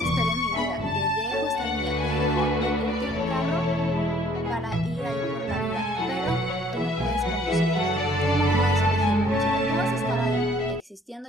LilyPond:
<<
  \new Staff \with { instrumentName = "Violin section" } { \time 6/8 \key a \major \tempo 4. = 78 cis'''4 b''8 a''4. | fis''8. gis''16 a''8 gis''8 fis''8 d''8 | cis''4. r4. | e''8 cis''4 a''8 gis''8 fis''8~ |
fis''4 e''8 gis''8 fis''8 e''8 | fis''8 d''4 b''8 a''8 gis''8 | a''4. r4. | }
  \new Staff \with { instrumentName = "Violin section" } { \time 6/8 \key a \major r4 <gis' e''>8 r4 <fis' cis''>8 | <fis' b'>2. | <e' a'>4. e'8. fis'16 gis'8 | r4. a'4. |
b'8 cis''8 b'2 | a'2. | cis''4. e''8 fis''8 e''8 | }
  \new Staff \with { instrumentName = "Viola section" } { \time 6/8 \key a \major r4 <b d'>8 r4 <a cis'>8 | <a d'>2. | <a cis'>4. <gis e'>4 r8 | r4 <e' a'>8 r4 <e' a'>8 |
r4 <e' gis'>8 r4 <e' gis'>8 | <d' a'>2. | <cis' a'>4. <b gis'>4 r8 | }
  \new Staff \with { instrumentName = "Cello section" } { \clef bass \time 6/8 \key a \major e,4. fis,4. | d,2. | e,2~ e,8 r8 | e8 cis4 a8 gis8 fis8~ |
fis4 e8 gis8 fis8 e8 | fis8 d4 b8 a8 gis8 | a4. r4. | }
  \new Staff \with { instrumentName = "Double bass section" } { \clef bass \time 6/8 \key a \major e,,4. fis,,4. | d,2. | e,,2~ e,,8 r8 | a,,4. e,,4. |
e,,4. b,,4. | fis,,2. | e,,4. e,,4 r8 | }
>>